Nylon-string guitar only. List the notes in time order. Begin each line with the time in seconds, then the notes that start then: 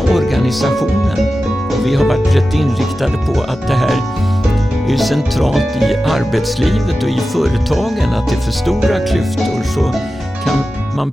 0.08 A4
0.36 B4
0.63 C#5
1.18 C#5
1.46 B4
1.73 B4
2.00 A4
4.45 B4
5.00 E5
5.55 D5
5.81 C#5
6.37 B4
7.10 A4
8.83 C#5
9.11 E5
9.40 F#5
9.94 E5
10.48 F#5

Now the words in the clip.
organisationen. Och vi har varit rätt inriktade på att det här är ju centralt i arbetslivet och i företagen, att det är för stora klyftor så kan man